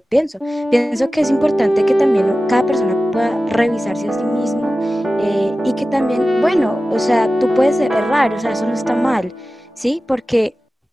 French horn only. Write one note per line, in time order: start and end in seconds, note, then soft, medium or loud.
0.41 0.92 D4 medium
0.96 1.08 E4 medium
1.22 2.33 G4 loud
2.31 3.15 F#4 loud
3.13 3.51 E4 loud
3.50 3.68 D4 medium
3.69 4.19 D4 medium
4.23 4.73 D4 medium
4.77 5.07 E4 medium
5.05 5.86 G4 medium
6.14 6.64 F#4 loud
6.68 6.97 E4 medium
6.95 8.31 F#4 loud
8.84 9.10 E4 medium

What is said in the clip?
pienso. Pienso que es importante que también cada persona pueda revisarse a sí mismo eh, y que también, bueno, o sea, tú puedes errar, o sea, eso no está mal, ¿sí? Porque